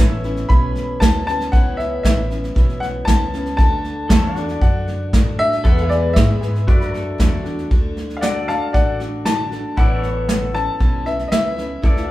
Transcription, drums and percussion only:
0.24 snare soft
0.36 snare soft
0.50 kick loud
0.50 snare soft
0.75 snare soft
1.02 kick medium
1.02 snare loud
1.02 hi-hat pedal medium
1.28 snare soft
1.40 snare soft
1.53 kick loud
1.53 snare soft
1.79 snare soft
2.05 kick medium
2.05 snare loud
2.05 hi-hat pedal medium
2.31 snare soft
2.44 snare soft
2.56 kick loud
2.56 snare soft
2.69 snare soft
2.82 snare soft
3.07 kick medium
3.07 snare loud
3.07 hi-hat pedal medium
3.33 snare soft
3.46 snare soft
3.58 kick loud
3.58 snare soft
3.84 snare soft
4.10 kick loud
4.10 snare loud
4.10 hi-hat pedal medium
4.36 snare soft
4.49 snare soft
4.61 kick loud
4.61 snare soft
4.88 snare soft
5.13 kick loud
5.13 snare loud
5.13 hi-hat pedal medium
5.39 snare soft
5.52 snare soft
5.65 kick loud
5.65 snare soft
5.78 snare soft
5.91 snare soft
6.16 kick loud
6.16 snare loud
6.16 hi-hat pedal medium
6.42 snare soft
6.55 snare soft
6.68 kick loud
6.68 snare soft
6.81 snare soft
6.94 snare soft
7.20 kick medium
7.20 snare loud
7.20 hi-hat pedal medium
7.46 snare soft
7.58 snare soft
7.71 kick loud
7.71 snare soft
7.97 snare soft
8.10 snare soft
8.22 snare loud
8.22 hi-hat pedal medium
8.48 snare soft
8.74 kick loud
8.74 snare soft
9.00 snare soft
9.26 snare loud
9.26 hi-hat pedal medium
9.52 snare soft
9.77 kick loud
9.77 snare soft
10.03 snare soft
10.29 snare loud
10.29 hi-hat pedal medium
10.55 snare soft
10.80 kick loud
10.80 snare soft
11.06 snare soft
11.19 snare soft
11.32 snare loud
11.32 hi-hat pedal medium
11.58 snare soft
11.83 kick loud
11.83 snare soft
11.97 snare soft

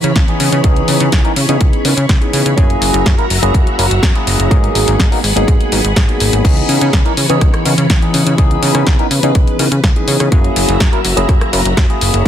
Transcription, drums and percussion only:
0.04 closed hi-hat soft
0.16 kick loud
0.16 snare loud
0.16 closed hi-hat soft
0.28 closed hi-hat soft
0.40 open hi-hat loud
0.53 closed hi-hat soft
0.64 kick loud
0.64 closed hi-hat medium
0.76 closed hi-hat soft
0.88 open hi-hat loud
1.00 closed hi-hat medium
1.12 kick loud
1.12 snare loud
1.12 closed hi-hat medium
1.25 closed hi-hat soft
1.36 open hi-hat loud
1.49 closed hi-hat medium
1.61 kick loud
1.61 closed hi-hat medium
1.73 closed hi-hat soft
1.85 open hi-hat loud
1.98 closed hi-hat medium
2.09 kick loud
2.09 snare loud
2.09 closed hi-hat medium
2.22 closed hi-hat soft
2.33 open hi-hat loud
2.46 closed hi-hat medium
2.58 kick loud
2.58 closed hi-hat medium
2.70 closed hi-hat soft
2.82 open hi-hat loud
2.94 closed hi-hat medium
3.06 kick loud
3.06 snare loud
3.06 closed hi-hat medium
3.18 closed hi-hat soft
3.30 open hi-hat loud
3.43 closed hi-hat medium
3.54 kick loud
3.54 closed hi-hat medium
3.67 closed hi-hat soft
3.79 open hi-hat loud
3.91 closed hi-hat medium
4.03 kick loud
4.03 snare loud
4.03 closed hi-hat medium
4.15 closed hi-hat soft
4.27 open hi-hat loud
4.40 closed hi-hat medium
4.51 kick loud
4.51 closed hi-hat medium
4.64 closed hi-hat soft
4.75 open hi-hat loud
4.88 closed hi-hat medium
5.00 kick loud
5.00 snare loud
5.00 closed hi-hat medium
5.12 open hi-hat medium
5.24 open hi-hat loud
5.37 closed hi-hat medium
5.48 kick loud
5.48 closed hi-hat medium
5.61 closed hi-hat soft
5.72 open hi-hat loud
5.85 closed hi-hat medium
5.96 kick loud
5.96 snare loud
5.96 closed hi-hat medium
6.09 closed hi-hat soft
6.20 open hi-hat loud
6.33 closed hi-hat medium
6.45 kick loud
6.45 closed hi-hat medium
6.45 crash medium
6.57 closed hi-hat soft
6.69 open hi-hat loud
6.81 closed hi-hat medium
6.93 kick loud
6.93 snare loud
6.93 closed hi-hat medium
7.06 closed hi-hat soft
7.17 open hi-hat loud
7.30 closed hi-hat medium
7.41 kick loud
7.41 cross-stick medium
7.41 closed hi-hat medium
7.54 cross-stick medium
7.54 closed hi-hat soft
7.65 open hi-hat loud
7.78 closed hi-hat medium
7.90 kick loud
7.90 snare loud
7.90 closed hi-hat medium
8.02 closed hi-hat soft
8.14 open hi-hat loud
8.27 closed hi-hat medium
8.38 kick loud
8.38 closed hi-hat medium
8.51 closed hi-hat soft
8.63 open hi-hat loud
8.75 cross-stick medium
8.75 closed hi-hat medium
8.87 kick loud
8.87 snare loud
8.87 closed hi-hat medium
8.99 closed hi-hat soft
9.11 open hi-hat loud
9.23 closed hi-hat medium
9.35 kick loud
9.35 closed hi-hat medium
9.47 closed hi-hat soft
9.59 open hi-hat loud
9.72 closed hi-hat medium
9.84 kick loud
9.84 snare loud
9.84 closed hi-hat medium
9.96 closed hi-hat soft
10.08 open hi-hat loud
10.20 cross-stick medium
10.20 closed hi-hat medium
10.32 kick loud
10.32 closed hi-hat soft
10.44 closed hi-hat soft
10.56 open hi-hat loud
10.69 closed hi-hat medium
10.80 kick loud
10.80 snare loud
10.80 closed hi-hat medium
10.93 closed hi-hat soft
11.05 open hi-hat loud
11.17 closed hi-hat medium
11.29 kick loud
11.29 cross-stick medium
11.29 closed hi-hat soft
11.41 cross-stick medium
11.41 closed hi-hat soft
11.53 open hi-hat loud
11.65 closed hi-hat medium
11.77 kick loud
11.77 snare loud
11.77 closed hi-hat medium
11.90 closed hi-hat soft
12.01 open hi-hat loud
12.14 closed hi-hat soft

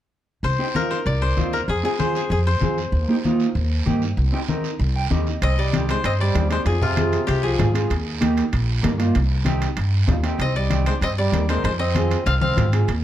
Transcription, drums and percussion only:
0.44 long guiro medium
0.75 high conga medium
0.75 short guiro medium
0.91 short guiro medium
1.06 long guiro medium
1.37 high conga medium
1.37 short guiro medium
1.53 short guiro medium
1.69 long guiro medium
2.00 high conga medium
2.00 short guiro medium
2.15 short guiro medium
2.31 long guiro medium
2.62 high conga medium
2.62 short guiro medium
2.78 short guiro medium
2.93 long guiro medium
3.25 high conga medium
3.25 short guiro medium
3.40 short guiro medium
3.55 long guiro medium
3.87 high conga medium
3.87 short guiro medium
4.02 short guiro medium
4.17 long guiro medium
4.48 high conga medium
4.48 short guiro medium
4.64 short guiro medium
4.80 long guiro medium
5.11 high conga medium
5.11 short guiro medium
5.27 short guiro medium
5.42 high timbale medium
5.42 long guiro medium
5.73 high conga medium
5.73 high timbale medium
5.73 short guiro medium
5.89 high timbale medium
5.89 short guiro medium
6.04 high timbale medium
6.04 long guiro medium
6.35 high conga medium
6.35 high timbale medium
6.35 low timbale medium
6.35 short guiro medium
6.51 high timbale medium
6.51 short guiro medium
6.66 high timbale medium
6.66 long guiro medium
6.82 low conga medium
6.97 high conga medium
6.97 high timbale medium
6.97 short guiro medium
7.12 high timbale medium
7.12 short guiro medium
7.28 high timbale medium
7.28 long guiro medium
7.60 high conga medium
7.60 low conga medium
7.60 high timbale medium
7.60 low timbale medium
7.60 short guiro medium
7.75 high timbale medium
7.75 short guiro medium
7.90 high timbale medium
7.90 long guiro medium
8.21 high conga medium
8.21 high timbale medium
8.21 short guiro medium
8.37 high timbale medium
8.37 short guiro medium
8.53 high timbale medium
8.53 long guiro medium
8.84 high conga medium
8.84 high timbale medium
8.84 low timbale medium
8.84 short guiro medium
9.00 high timbale medium
9.00 short guiro medium
9.15 high timbale medium
9.15 long guiro medium
9.46 high conga medium
9.46 high timbale medium
9.46 short guiro medium
9.62 high timbale medium
9.62 short guiro medium
9.77 high timbale medium
9.77 long guiro medium
10.08 high conga medium
10.08 low conga medium
10.08 high timbale medium
10.08 low timbale medium
10.08 short guiro medium
10.24 high timbale medium
10.24 short guiro medium
10.40 high timbale medium
10.40 long guiro medium
10.70 high conga medium
10.70 high timbale medium
10.70 short guiro medium
10.86 high timbale medium
10.86 short guiro medium
11.02 high timbale medium
11.02 long guiro medium
11.33 high conga medium
11.33 high timbale medium
11.33 short guiro medium
11.49 high timbale medium
11.49 short guiro medium
11.65 high timbale medium
11.65 long guiro medium
11.95 high conga medium
11.95 high timbale medium
11.95 short guiro medium
12.11 high timbale medium
12.11 short guiro medium
12.26 high timbale medium
12.26 long guiro medium
12.41 high conga medium
12.57 high conga medium
12.57 low conga medium
12.57 high timbale medium
12.57 short guiro medium
12.72 high timbale medium
12.72 short guiro medium
12.88 high timbale medium
12.88 long guiro medium

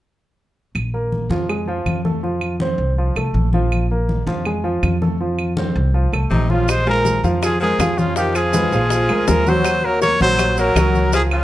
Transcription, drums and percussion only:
0.75 high conga soft
0.75 claves medium
0.94 high conga soft
1.12 high conga medium
1.30 high conga medium
1.49 high conga soft
1.49 claves medium
1.68 high conga soft
1.86 high conga medium
1.86 claves medium
2.05 high conga medium
2.24 high conga soft
2.41 high conga soft
2.41 claves medium
2.60 high conga medium
2.98 high conga soft
3.16 high conga soft
3.16 claves medium
3.35 high conga medium
3.53 high conga medium
3.72 high conga soft
3.72 claves medium
3.91 high conga soft
4.09 high conga medium
4.27 high conga medium
4.45 high conga soft
4.45 claves medium
4.65 high conga soft
4.83 high conga medium
4.83 claves medium
5.02 high conga medium
5.21 high conga soft
5.39 high conga soft
5.39 claves medium
5.57 high conga loud
5.94 high conga soft
6.13 high conga soft
6.13 claves medium
6.32 high conga medium
6.50 high conga medium
6.68 high bongo medium
6.68 high conga soft
6.68 claves medium
6.68 maracas medium
6.87 high conga soft
7.05 high bongo medium
7.05 high conga medium
7.05 maracas medium
7.24 high bongo soft
7.24 high conga medium
7.24 maracas soft
7.43 high bongo medium
7.43 high conga soft
7.43 claves medium
7.43 maracas medium
7.61 high bongo soft
7.61 high conga soft
7.80 high bongo medium
7.80 low bongo medium
7.80 high conga medium
7.80 claves medium
7.80 maracas medium
7.98 high bongo soft
7.98 high conga medium
7.98 maracas soft
8.16 high bongo medium
8.16 high conga soft
8.16 maracas medium
8.35 high conga soft
8.35 claves medium
8.35 maracas medium
8.53 high bongo medium
8.53 high conga medium
8.53 maracas medium
8.71 high bongo soft
8.71 maracas soft
8.90 high bongo medium
8.90 high conga soft
8.90 maracas medium
9.09 high conga soft
9.09 claves medium
9.28 high bongo medium
9.28 low bongo medium
9.28 high conga medium
9.28 maracas medium
9.46 high bongo soft
9.46 high conga medium
9.46 maracas soft
9.65 high bongo medium
9.65 high conga soft
9.65 claves medium
9.65 maracas medium
9.85 high conga soft
10.02 high bongo soft
10.02 high conga medium
10.02 maracas medium
10.21 high bongo soft
10.21 high conga medium
10.21 maracas soft
10.39 high bongo medium
10.39 high conga soft
10.39 claves medium
10.39 maracas medium
10.57 high bongo soft
10.57 high conga soft
10.57 maracas medium
10.76 high bongo medium
10.76 low bongo medium
10.76 high conga medium
10.76 claves medium
10.76 maracas medium
10.95 high bongo soft
10.95 high conga medium
10.95 maracas soft
11.13 high bongo medium
11.13 high conga soft
11.13 maracas medium
11.31 high conga soft
11.31 claves medium

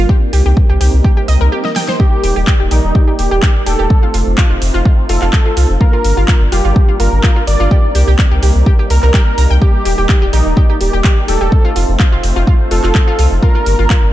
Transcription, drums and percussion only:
0.09 kick loud
0.33 open hi-hat loud
0.57 kick loud
0.81 open hi-hat medium
1.04 kick loud
1.28 open hi-hat loud
1.65 snare soft
1.76 snare medium
1.76 open hi-hat medium
1.89 snare medium
2.00 kick loud
2.24 open hi-hat loud
2.47 kick loud
2.47 clap loud
2.71 open hi-hat medium
2.95 kick loud
3.19 open hi-hat loud
3.42 kick loud
3.42 clap loud
3.66 open hi-hat medium
3.90 kick loud
4.14 open hi-hat loud
4.38 kick loud
4.38 clap loud
4.62 open hi-hat medium
4.85 kick loud
5.09 open hi-hat loud
5.22 clap soft
5.33 kick loud
5.33 clap loud
5.57 open hi-hat loud
5.81 kick loud
6.05 open hi-hat loud
6.28 kick loud
6.28 clap loud
6.52 open hi-hat medium
6.76 kick loud
7.00 open hi-hat loud
7.23 kick loud
7.23 clap loud
7.47 open hi-hat medium
7.71 kick loud
7.95 open hi-hat loud
8.19 kick loud
8.19 clap loud
8.43 open hi-hat medium
8.66 kick loud
8.90 open hi-hat loud
9.03 clap soft
9.14 kick loud
9.14 clap loud
9.38 open hi-hat medium
9.62 kick loud
9.85 open hi-hat loud
10.09 kick loud
10.09 clap loud
10.33 open hi-hat medium
10.57 kick loud
10.81 open hi-hat loud
11.04 kick loud
11.04 clap loud
11.28 open hi-hat medium
11.52 kick loud
11.76 open hi-hat loud
12.00 kick loud
12.00 clap loud
12.23 open hi-hat medium
12.47 kick loud
12.71 open hi-hat medium
12.84 clap soft
12.95 kick loud
12.95 clap loud
13.19 open hi-hat medium
13.43 kick loud
13.66 open hi-hat loud
13.90 kick loud
13.90 clap loud

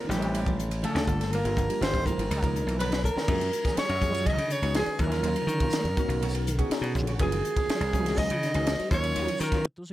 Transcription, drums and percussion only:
0.11 snare soft
0.11 hi-hat pedal medium
0.22 ride medium
0.35 ride medium
0.46 kick medium
0.46 ride medium
0.59 hi-hat pedal medium
0.71 ride medium
0.84 ride medium
0.96 snare loud
0.96 ride medium
1.08 kick medium
1.08 hi-hat pedal medium
1.21 snare soft
1.21 ride medium
1.33 ride medium
1.45 ride medium
1.57 kick medium
1.57 hi-hat pedal medium
1.70 ride medium
1.82 snare loud
1.82 ride medium
1.94 kick medium
1.94 ride medium
2.06 kick medium
2.06 hi-hat pedal medium
2.19 ride medium
2.31 ride medium
2.43 kick medium
2.43 ride medium
2.55 hi-hat pedal medium
2.69 ride medium
2.80 ride medium
2.92 snare medium
2.92 ride medium
3.04 kick medium
3.04 hi-hat pedal medium
3.17 snare medium
3.28 kick loud
3.28 crash medium
3.41 ride medium
3.53 hi-hat pedal medium
3.65 kick medium
3.65 snare soft
3.65 ride medium
3.77 snare loud
3.77 ride medium
3.89 ride medium
4.02 kick medium
4.02 hi-hat pedal medium
4.14 ride medium
4.26 kick medium
4.26 ride medium
4.38 ride medium
4.50 hi-hat pedal medium
4.63 ride medium
4.74 snare loud
4.74 ride medium
4.86 ride soft
4.99 kick loud
4.99 hi-hat pedal medium
5.12 snare soft
5.12 ride medium
5.24 ride medium
5.36 ride medium
5.48 hi-hat pedal medium
5.60 kick medium
5.60 ride medium
5.73 snare loud
5.73 ride medium
5.85 ride medium
5.97 kick medium
5.97 hi-hat pedal medium
6.10 ride medium
6.22 ride medium
6.35 ride medium
6.47 hi-hat pedal medium
6.59 kick medium
6.59 ride medium
6.71 snare loud
6.71 ride medium
6.84 ride medium
6.95 kick medium
6.95 hi-hat pedal medium
7.07 ride medium
7.19 kick loud
7.19 ride medium
7.32 ride medium
7.45 hi-hat pedal medium
7.56 kick medium
7.56 ride medium
7.69 snare loud
7.69 ride medium
7.81 ride medium
7.93 kick medium
7.93 hi-hat pedal medium
8.06 snare soft
8.06 ride medium
8.18 kick medium
8.18 ride medium
8.30 ride medium
8.43 snare soft
8.43 hi-hat pedal medium
8.54 ride medium
8.67 snare loud
8.67 ride medium
8.80 ride soft
8.91 kick medium
8.91 hi-hat pedal medium
9.04 ride medium
9.16 ride medium
9.28 ride medium
9.40 hi-hat pedal medium
9.52 kick medium
9.52 snare soft
9.52 ride medium

